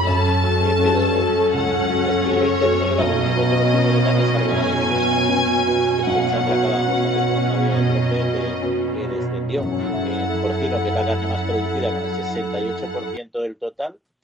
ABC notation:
X:1
M:4/4
L:1/16
Q:1/4=76
K:F#dor
V:1 name="Violin section"
a8 f4 c4 | d8 g8 | f8 d4 z4 | f16 |]
V:2 name="Felt piano"
F,,2 [FA]2 [CFA]2 [FA]2 C,,2 [FA]2 [CFA]2 [FA]2 | B,,,2 [FB]2 [CFB]2 [FB]2 F,,2 [FB]2 [CFB]2 [FB]2 | B,,,2 [FB]2 [CFB]2 [FB]2 F,,2 [FB]2 [CFB]2 [FB]2 | [F,,F,CEAe]16 |]
V:3 name="Viola section"
[CA]16 | [CF]16 | [CF]12- [CF]3 z | [EA]16 |]
V:4 name="Cello section" clef=bass
F,,16 | B,,16 | B,,12- B,,3 z | F,,16 |]